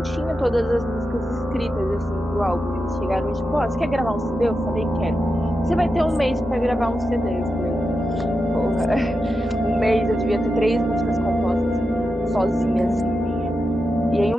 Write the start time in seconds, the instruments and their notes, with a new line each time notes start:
Already playing: synth drone A1 E2, analog synth pad A3 A#3 D4 C5 D5
4.71 analog synth pad F5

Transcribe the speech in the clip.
tinha todas as músicas escritas, assim, pro álbum. Eles chegaram e, tipo, ó, oh, você quer gravar um CD? Eu falei, quero. Você vai ter um mês para gravar um CD. Eu falei, porra, um mês eu devia ter três músicas compostas sozinha, assim, minha. E em um